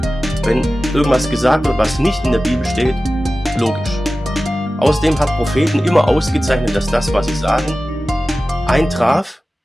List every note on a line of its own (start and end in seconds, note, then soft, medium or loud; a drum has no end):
0.00 0.25 D#1 loud
0.00 0.42 D#3 medium
0.00 1.63 D#3 medium
0.00 1.61 G4 medium
0.00 1.63 D5 medium
0.00 0.22 D#5 medium
0.00 closed hi-hat medium
0.23 0.33 D1 loud
0.23 1.24 G3 medium
0.23 0.42 D5 medium
0.23 snare loud
0.23 closed hi-hat soft
0.30 0.62 D#1 loud
0.30 closed hi-hat medium
0.37 closed hi-hat medium
0.43 0.83 D#3 medium
0.43 0.62 C5 medium
0.43 1.00 A#5 medium
0.43 closed hi-hat medium
0.63 1.36 G1 loud
0.63 1.64 A#3 medium
0.63 1.02 A#4 medium
0.63 closed hi-hat medium
0.84 1.64 D#3 medium
0.84 snare loud
0.84 closed hi-hat loud
1.04 1.64 D4 medium
1.04 1.22 C5 medium
1.04 1.61 D6 medium
1.04 closed hi-hat medium
1.14 snare medium
1.14 closed hi-hat soft
1.24 1.43 D5 medium
1.24 closed hi-hat medium
1.34 1.63 A#1 medium
1.44 1.64 D#4 loud
1.64 1.93 F1 loud
1.64 2.03 F2 loud
1.64 3.24 F3 medium
1.64 4.83 F4 medium
1.64 3.24 G#4 medium
1.64 3.24 C5 medium
1.64 1.83 F5 medium
1.64 2.02 C6 medium
1.64 closed hi-hat medium
1.84 2.85 C3 medium
1.84 2.03 G5 medium
1.84 snare loud
1.84 closed hi-hat medium
1.94 2.16 F1 loud
2.04 2.44 F2 medium
2.04 2.23 F5 medium
2.04 2.24 D6 medium
2.04 closed hi-hat medium
2.15 2.24 G#1 loud
2.25 2.56 F1 loud
2.25 3.25 F3 medium
2.25 2.63 D#5 medium
2.25 2.44 C6 medium
2.25 closed hi-hat medium
2.45 3.25 F2 medium
2.45 snare loud
2.45 closed hi-hat medium
2.55 2.83 C2 loud
2.65 3.25 G#3 medium
2.65 2.84 F5 medium
2.65 closed hi-hat medium
2.70 closed hi-hat medium
2.75 closed hi-hat medium
2.80 closed hi-hat soft
2.85 3.04 F1 loud
2.85 3.23 G5 medium
3.05 3.24 G#1 loud
3.05 3.25 C4 medium
3.05 closed hi-hat medium
3.25 3.54 G1 loud
3.25 3.64 G2 medium
3.25 4.85 G3 medium
3.25 4.85 D4 medium
3.25 4.85 A#4 medium
3.25 3.44 G5 medium
3.25 closed hi-hat medium
3.45 4.46 D3 medium
3.45 3.64 F5 medium
3.45 snare loud
3.45 closed hi-hat soft
3.52 3.84 G2 loud
3.52 closed hi-hat medium
3.59 closed hi-hat medium
3.66 4.04 G2 medium
3.66 3.85 D#5 loud
3.66 4.23 A#5 medium
3.66 closed hi-hat medium
3.86 4.44 G1 loud
3.86 4.86 F3 medium
3.86 4.24 D5 medium
3.86 closed hi-hat medium
4.06 4.86 G2 medium
4.06 snare loud
4.06 closed hi-hat medium
4.26 4.86 G3 medium
4.26 4.45 D#5 medium
4.26 4.83 D6 medium
4.26 closed hi-hat medium
4.36 snare medium
4.36 closed hi-hat soft
4.46 4.65 F5 medium
4.46 closed hi-hat medium
4.66 4.86 A#3 medium
4.86 5.15 G#1 loud
4.86 5.25 G#2 loud
4.86 6.46 C4 medium
4.86 8.05 G4 medium
4.86 6.46 C5 medium
4.86 5.05 G#5 medium
4.86 5.24 C6 loud
4.86 closed hi-hat medium
5.06 6.07 D#3 medium
5.06 5.25 G5 medium
5.06 closed hi-hat soft
5.12 closed hi-hat medium
5.16 5.58 G#1 loud
5.16 closed hi-hat medium
5.22 closed hi-hat medium
5.26 5.65 G#2 medium
5.26 5.46 F5 medium
5.26 5.46 D6 medium
5.26 closed hi-hat medium
5.47 6.48 G3 medium
5.47 5.85 D#5 medium
5.47 5.85 D#6 medium
5.47 closed hi-hat medium
5.57 6.05 G#2 loud
5.67 6.47 G#2 medium
5.67 snare loud
5.67 closed hi-hat medium
5.87 6.47 G#3 medium
5.87 6.06 F5 medium
5.87 6.44 F6 medium
5.87 closed hi-hat medium
6.07 6.27 G#1 loud
6.07 6.45 G5 medium
6.27 6.47 D#2 loud
6.27 6.47 C4 medium
6.27 closed hi-hat medium
6.47 6.69 D#1 loud
6.47 8.07 D#3 medium
6.47 6.86 D#3 medium
6.47 8.07 D5 medium
6.47 6.66 D#5 medium
6.47 closed hi-hat medium
6.67 6.77 D1 loud
6.67 7.68 G3 medium
6.67 6.86 D5 medium
6.67 snare loud
6.67 closed hi-hat soft
6.74 7.07 D#1 loud
6.74 closed hi-hat medium
6.81 closed hi-hat medium
6.88 7.27 D#3 medium
6.88 7.06 C5 medium
6.88 7.45 A#5 medium
6.88 closed hi-hat medium
7.08 7.80 G1 loud
7.08 8.09 A#3 medium
7.08 7.46 A#4 medium
7.08 closed hi-hat medium
7.28 8.09 D#3 medium
7.28 snare loud
7.28 closed hi-hat loud
7.48 8.09 D4 medium
7.48 7.67 C5 medium
7.48 8.05 D6 medium
7.48 closed hi-hat medium
7.58 snare medium
7.58 closed hi-hat soft
7.68 7.87 D5 medium
7.68 closed hi-hat medium
7.78 8.07 A#1 medium
7.88 8.09 D#4 loud
8.08 8.37 F1 loud
8.08 8.47 F2 loud
8.08 9.19 F3 medium
8.08 9.19 F4 medium
8.08 9.19 G#4 medium
8.08 9.19 C5 medium
8.08 8.27 F5 medium
8.08 8.47 C6 medium
8.08 closed hi-hat medium
8.29 9.19 C3 medium
8.29 8.47 G5 medium
8.29 snare loud
8.29 closed hi-hat medium
8.39 8.60 F1 loud
8.49 8.88 F2 medium
8.49 8.68 F5 medium
8.49 8.68 D6 medium
8.49 closed hi-hat medium
8.59 8.68 G#1 loud
8.69 8.89 F1 loud
8.69 9.19 F3 medium
8.69 9.07 D#5 medium
8.69 8.88 C6 medium
8.69 closed hi-hat medium
8.89 9.19 F2 medium
9.09 9.19 G#3 medium
9.09 9.19 F5 medium